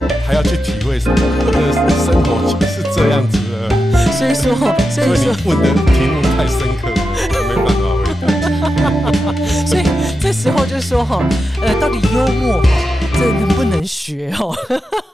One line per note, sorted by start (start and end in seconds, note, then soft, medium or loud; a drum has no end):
0.09 0.44 A#1 medium
0.09 0.44 D5 medium
0.09 kick soft
0.09 ride medium
0.32 snare medium
0.45 0.67 C2 medium
0.45 0.80 C5 medium
0.45 kick soft
0.45 snare medium
0.45 hi-hat pedal medium
0.45 ride medium
0.68 0.75 C2 soft
0.68 snare soft
0.68 ride soft
0.80 1.16 A#1 medium
0.80 kick soft
0.80 ride medium
1.06 1.52 F3 medium
1.06 1.52 A#3 medium
1.06 1.52 C4 medium
1.06 1.52 D4 medium
1.06 1.52 G#4 medium
1.16 1.52 C2 medium
1.16 kick soft
1.16 snare medium
1.16 hi-hat pedal medium
1.16 ride medium
1.40 ride soft
1.53 1.88 D2 medium
1.53 2.55 A#3 medium
1.53 2.55 C4 medium
1.53 2.55 D4 medium
1.53 2.55 F4 medium
1.53 2.55 G#4 medium
1.53 kick soft
1.53 ride medium
1.77 1.89 F5 medium
1.88 2.24 E2 medium
1.88 2.24 D5 medium
1.88 kick soft
1.88 snare medium
1.88 hi-hat pedal medium
1.88 ride medium
2.12 kick soft
2.12 ride soft
2.25 2.60 F2 medium
2.25 2.60 C5 medium
2.25 kick soft
2.25 ride medium
2.61 2.97 G2 medium
2.61 2.84 D5 medium
2.61 kick soft
2.61 snare medium
2.61 hi-hat pedal medium
2.61 ride medium
2.85 3.19 C#5 medium
2.85 ride soft
2.97 3.33 A2 medium
2.97 3.19 G3 medium
2.97 3.19 A3 medium
2.97 3.19 C#4 medium
2.97 3.19 E4 medium
2.97 3.19 G4 medium
2.97 kick soft
2.97 ride medium
3.33 3.69 G2 medium
3.33 kick soft
3.33 snare medium
3.33 hi-hat pedal medium
3.33 ride medium
3.69 4.05 A2 medium
3.69 3.94 G4 medium
3.69 3.93 G5 medium
3.69 kick soft
3.69 ride medium
3.93 4.06 F4 medium
3.93 4.06 F5 medium
3.93 kick soft
4.06 4.41 C#3 medium
4.06 4.30 E4 medium
4.06 4.29 E5 medium
4.06 kick soft
4.06 snare medium
4.06 hi-hat pedal medium
4.06 ride medium
4.30 4.43 D4 medium
4.30 4.42 D5 medium
4.30 ride soft
4.42 4.64 D3 medium
4.42 4.66 C4 medium
4.42 4.66 C5 medium
4.42 kick soft
4.42 ride medium
4.66 4.72 D3 soft
4.66 4.79 E4 medium
4.66 4.77 E5 loud
4.78 5.14 A#2 medium
4.78 5.02 D4 medium
4.78 5.01 D5 medium
4.78 kick soft
4.78 snare medium
4.78 hi-hat pedal medium
4.78 ride medium
5.02 5.15 C4 medium
5.02 5.14 C5 medium
5.02 ride soft
5.15 5.27 A2 medium
5.15 5.30 C#4 medium
5.15 5.29 C#5 medium
5.15 kick soft
5.15 ride medium
5.26 5.39 G2 medium
5.38 5.49 E2 medium
5.38 ride soft
5.50 5.86 E2 medium
5.50 5.72 E3 medium
5.50 5.72 G3 medium
5.50 5.72 A3 medium
5.50 5.73 C#4 medium
5.50 5.73 E4 medium
5.50 hi-hat pedal medium
5.64 snare medium
5.75 5.89 G4 medium
5.75 snare medium
5.86 6.22 D2 medium
5.86 6.08 D3 medium
5.86 6.09 F3 medium
5.86 6.09 C4 medium
5.86 6.09 E4 medium
5.86 kick medium
5.86 crash medium
5.91 6.13 G4 loud
6.13 6.25 F4 medium
6.23 6.58 A#1 medium
6.23 6.45 D3 medium
6.23 6.45 F3 medium
6.23 6.45 C4 medium
6.23 6.45 E4 medium
6.23 6.48 A4 loud
6.23 kick soft
6.23 snare medium
6.23 hi-hat pedal medium
6.23 ride medium
6.47 6.59 G4 medium
6.47 ride soft
6.59 6.81 A1 medium
6.59 6.71 G4 loud
6.59 kick soft
6.59 ride medium
6.83 6.90 A1 soft
6.83 7.17 F4 loud
6.96 7.31 F1 medium
6.96 kick soft
6.96 snare medium
6.96 hi-hat pedal medium
6.96 ride medium
7.19 7.31 E4 medium
7.31 7.67 G1 medium
7.31 8.06 G4 loud
7.31 kick soft
7.31 ride medium
7.56 7.67 G3 medium
7.56 7.68 A#3 medium
7.56 7.68 F4 medium
7.56 7.68 A4 medium
7.68 8.04 A#1 medium
7.68 kick soft
7.68 snare medium
7.68 hi-hat pedal medium
7.68 ride medium
8.04 8.40 F2 medium
8.04 8.10 F4 medium
8.04 kick soft
8.04 ride medium
8.22 8.30 C4 medium
8.28 8.64 D4 loud
8.28 snare medium
8.28 ride medium
8.39 8.75 E2 medium
8.39 hi-hat pedal medium
8.65 10.06 D4 medium
8.65 ride soft
8.76 9.12 D2 medium
8.76 8.98 D3 medium
8.76 8.98 F3 medium
8.76 8.99 C4 medium
8.76 8.99 E4 medium
8.76 kick soft
8.76 ride medium
9.13 9.48 F2 medium
9.13 kick soft
9.13 snare medium
9.13 hi-hat pedal medium
9.13 ride medium
9.37 ride soft
9.49 9.85 E2 medium
9.49 kick soft
9.49 ride medium
9.73 snare soft
9.84 10.21 D2 medium
9.84 10.07 D3 medium
9.84 10.08 F3 medium
9.84 10.08 C4 medium
9.84 10.08 E4 medium
9.84 kick soft
9.84 snare medium
9.84 hi-hat pedal medium
9.84 ride medium
10.09 ride soft
10.21 10.44 A2 medium
10.21 kick soft
10.21 ride medium
10.45 10.52 A2 soft
10.45 10.57 D3 medium
10.45 10.58 F3 medium
10.45 10.58 C4 medium
10.45 10.58 E4 medium
10.57 10.94 F2 medium
10.57 kick soft
10.57 snare medium
10.57 hi-hat pedal medium
10.57 ride medium
10.82 ride medium
10.93 11.30 D2 medium
10.93 kick soft
11.19 11.31 D3 medium
11.19 11.31 F3 medium
11.19 11.31 C4 medium
11.19 11.32 E4 medium
11.30 11.66 C2 medium
11.30 kick soft
11.30 snare medium
11.30 hi-hat pedal medium
11.30 ride medium
11.55 11.69 G4 medium
11.55 ride soft
11.67 12.03 G1 medium
11.67 11.89 G3 medium
11.67 11.90 A#3 medium
11.67 11.90 F4 medium
11.67 11.94 G4 loud
11.67 11.90 A4 medium
11.67 kick soft
11.67 ride medium
11.92 11.98 F4 medium
12.03 12.39 A1 medium
12.03 12.27 A4 medium
12.03 kick soft
12.03 snare medium
12.03 hi-hat pedal medium
12.03 ride medium
12.16 snare soft
12.27 12.39 G4 medium
12.27 snare soft
12.27 ride medium
12.40 12.76 A#1 medium
12.40 12.65 G4 medium
12.40 kick soft
12.63 12.98 F4 medium
12.63 kick medium
12.63 crash medium
12.77 13.12 C2 medium
12.77 hi-hat pedal medium
13.00 13.06 E4 medium
13.00 snare soft
13.00 ride soft
13.12 13.49 D2 medium
13.12 13.35 D3 medium
13.12 13.36 F3 medium
13.12 13.36 C4 medium
13.12 13.36 E4 medium
13.12 13.80 G4 medium
13.12 kick soft
13.12 ride medium
13.49 13.80 E2 medium
13.49 kick soft
13.49 snare medium
13.49 hi-hat pedal medium
13.49 ride medium
13.74 ride soft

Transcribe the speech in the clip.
还要去体会什么？我的 生活就是这样子的，所以说，所以你问的题目太深刻了，我没办法回答。所以这时候就说哈，呃，到底幽默哈，这能不能学哦？